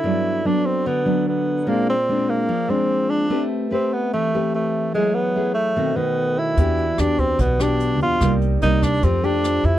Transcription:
<<
  \new Staff \with { instrumentName = "Vibraphone" } { \time 4/4 \key g \major \tempo 4 = 147 <fis' a' b' d''>1 | <bes f' aes' c'' d''>1 | <a g' b' e''>2. <a g' b' e''>4 | <fis gis' cis'' e''>2 <fis' a' c'' dis''>2 |
<fis' g' b' d''>2~ <fis' g' b' d''>8 <g' b' d''>4. | <ees' g' bes' d''>2 <f' g' a' c''>2 | }
  \new Staff \with { instrumentName = "Tenor saxophone" } { \time 4/4 \key g \major e'4 d'8 c'8 b4 b4 | bes8 c'4 bes4 c'4 d'8~ | d'8 r8 c'8 b8 a4 a4 | gis8 b4 a4 b4 e'8~ |
e'4 d'8 c'8 b8 d'4 f'8~ | f'8 r8 ees'8 d'8 c'8 d'4 e'8 | }
  \new Staff \with { instrumentName = "Nylon-string guitar" } { \time 4/4 \key g \major << { <fis b d'>4 <fis b d'>4. <fis b d'>4. | <aes c' d'>8 r8 <aes c' d'>4 r8 <aes c' d'>4. | <c' g' b'>4 <c' g' b'>4. <c' g' b'>4. | <a e' gis'>4 <a e' gis'>4 <dis a c'>8 <dis a>4. |
<b d' g'>8 r8 <b d' g'>4 r8 <b d' g'>4. | <g bes ees'>4 <g bes ees'>4 <a ees' g'>8 <a g'>4. | } \\ { g,2 d2 | bes,2 f2 | a2 e2 | fis2 b,2 |
e2 b,2 | c2 f2 | } >> }
  \new Staff \with { instrumentName = "Upright bass" } { \clef bass \time 4/4 \key g \major r1 | r1 | r1 | r1 |
e,4 e,4 b,,4. e,8 | c,4 c,4 f,4. f,8 | }
  \new DrumStaff \with { instrumentName = "Drums" } \drummode { \time 4/4 r4 r4 r4 r4 | r4 r4 r4 r4 | r4 r4 r4 r4 | r4 r4 r4 r4 |
<hh bd>8 hh8 <hh ss>8 <hh bd>8 <hh bd>8 <hh ss>8 hh8 hh8 | <hh bd ss>8 hh8 hh8 <hh bd ss>8 <hh bd>8 hh8 <hh ss>8 hh8 | }
>>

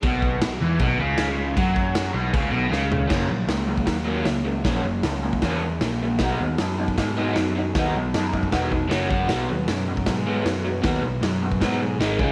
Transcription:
<<
  \new Staff \with { instrumentName = "Overdriven electric guitar" } { \time 4/4 \key b \major \tempo 4 = 155 b,4 b,8 e8 b,8 cis4. | fis4. b,8 cis8 b,8 cis4 | <fis ais cis'>8 <fis ais>8 <fis ais>8 <fis ais>8 <fis ais>8 <fis ais cis'>8 <fis ais>8 <fis ais>8 | <fis ais cis'>8 <fis ais>8 <fis ais>8 <fis ais>8 <fis ais cis'>8 <fis ais>8 <fis ais>8 <fis ais>8 |
<b dis' fis'>8 <b dis'>8 <b dis'>8 <b dis'>8 <b dis'>8 <b dis' fis'>8 <b dis'>8 <b dis'>8 | <b dis' fis'>8 <b dis'>8 <b dis'>8 <b dis'>8 <b dis' fis'>8 <b dis'>8 <fis cis' fis'>8 <fis cis' fis'>8 | <b, fis b>8 <b, fis>8 <b, fis>8 <b, fis>8 <b, fis>8 <b, fis b>8 <b, fis>8 <b, fis>8 | <b, fis b>8 <b, fis>8 <b, fis>8 <b, fis>8 <b, fis b>8 <b, fis>8 <gis, dis gis>8 <cis gis cis'>8 | }
  \new Staff \with { instrumentName = "Picked electric bass" } { \clef bass \time 4/4 \key b \major b,,4 b,,8 e,8 b,,8 cis,4. | fis,4. b,,8 cis,8 b,,8 cis,4 | fis,,8 ais,,8 cis,4 dis,4 cis,4 | ais,,8 fis,,8 cis,4 e,4 ais,,4 |
b,,8 dis,8 fis,4 gis,4 fis,4 | dis,8 b,,8 fis,4 e,,4 fis,,8 fis,,8 | b,,8 dis,8 fis,4 gis,4 fis,4 | dis,8 b,,8 fis,4 gis,4 gis,,8 cis,8 | }
  \new DrumStaff \with { instrumentName = "Drums" } \drummode { \time 4/4 <cymc bd>8 bd8 <cymc sn>4 <cymc bd>4 <cymc sn>4 | <cymc bd>8 bd8 <cymc sn>4 <cymc bd>4 sn8 tomfh8 | <cymc bd sn>4 <hho sn>8. bd16 <hho bd sn>4 <hho sn>4 | <hho bd sn>4 <hho sn>8. bd16 <hho bd sn>4 <hho sn>4 |
<hho bd sn>4 <hho sn>8. bd16 <hho bd sn>4 <hho sn>4 | <hho bd sn>4 <hho sn>8 bd16 bd16 <hho bd sn>8 bd8 <hho sn>8 bd8 | <hho sn>4 <hho sn>8. bd16 <hho bd sn>4 <hho sn>4 | <hho bd sn>4 <hho sn>8. bd16 <hho bd sn>4 <hho sn>8 bd8 | }
>>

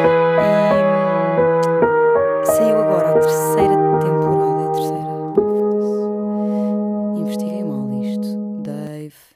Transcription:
<<
  \new Staff \with { instrumentName = "Grand piano" } { \time 4/4 \key gis \minor \tempo 4 = 135 b'8. dis''8. cis''4. b'4 | ais'8. cis''8. dis''4. ais'4 | g'8. ais'8. g'2~ g'8 | gis'2. r4 |
r1 | }
  \new Staff \with { instrumentName = "String section" } { \time 4/4 \key gis \minor <e e' gis' b'>1 | <dis dis' g' ais'>1~ | <dis dis' g' ais'>1 | <gis gis' b' dis''>1~ |
<gis gis' b' dis''>1 | }
>>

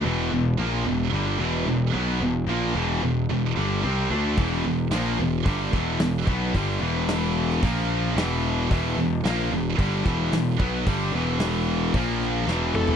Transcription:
<<
  \new Staff \with { instrumentName = "Lead electric guitar" } { \time 4/4 \key e \phrygian \tempo 4 = 111 r1 | r1 | r1 | r1 |
r1 | r2. r8 a'8 | }
  \new Staff \with { instrumentName = "Distorted electric guitar" } { \clef bass \time 4/4 \key e \phrygian <e, b, e>8 <e, b,>8 <ais, f ais>8 <e, b,>8 <g, d g>8 <e, b, e>8 <e, b,>8 <b, fis b>8 | <e, b,>8 <ais, f ais>8 <e, b, e>8 <e, b,>8 <e, b,>8 <g, d g>8 <c g c'>8 <d a d'>8 | <e, b, e>8 <e, b,>8 <ais, f ais>8 <e, b,>8 <g, d g>8 <e, b, e>8 <e, b,>8 <b, fis b>8 | <g, d g>8 <e, b, e>4. <ais, eis ais>4 <e, b, e>4 |
<e, b, e>8 <e, b,>8 <ais, f ais>8 <e, b,>8 <g, d g>8 <e, b, e>8 <e, b,>8 <b, fis b>8 | <g, d g>8 <e, b, e>4. <ais, eis ais>4 <e, b, e>4 | }
  \new Staff \with { instrumentName = "Distorted electric guitar" } { \clef bass \time 4/4 \key e \phrygian <e, b, e>8 <e, b,>8 <ais, f ais>8 <e, b,>8 <g, d g>8 <e, b, e>8 <e, b,>8 <b, fis b>8 | <e, b,>8 <ais, f ais>8 <e, b, e>8 <e, b,>8 <e, b,>8 <g, d g>8 <c g c'>8 <d a d'>8 | <e, b, e>8 <e, b,>8 <ais, f ais>8 <e, b,>8 <g, d g>8 <e, b, e>8 <e, b,>8 <b, fis b>8 | <g, d g>8 <e, b, e>4. <ais, eis ais>4 <e, b, e>4 |
<e, b, e>8 <e, b,>8 <ais, f ais>8 <e, b,>8 <g, d g>8 <e, b, e>8 <e, b,>8 <b, fis b>8 | <g, d g>8 <e, b, e>4. <ais, eis ais>4 <e, b, e>4 | }
  \new Staff \with { instrumentName = "Picked electric bass" } { \clef bass \time 4/4 \key e \phrygian e,,8 e,,8 ais,,8 e,,8 g,,8 e,,8 e,,8 b,,8 | e,,8 ais,,8 e,,8 e,,8 e,,8 g,,8 c,8 d,8 | e,,8 e,,8 ais,,8 e,,8 g,,8 e,,8 e,,8 b,,8 | g,,8 e,,4. ais,,4 e,,4 |
e,,8 e,,8 ais,,8 e,,8 g,,8 e,,8 e,,8 b,,8 | g,,8 e,,4. ais,,4 e,,4 | }
  \new DrumStaff \with { instrumentName = "Drums" } \drummode { \time 4/4 r4 r4 r4 r4 | r4 r4 r4 r4 | <hho bd>4 <hho sn>4 <hho bd>8 <bd sn>8 <hho sn>8 bd8 | <hho bd>4 <hho sn>8. sn16 <hho bd>4 <hho sn>4 |
<hho bd>4 <hho sn>4 <hho bd>8 <bd sn>8 <hho sn>8 bd8 | <hho bd>4 <hho sn>4 <hho bd>8 sn8 sn8 toml16 tomfh16 | }
>>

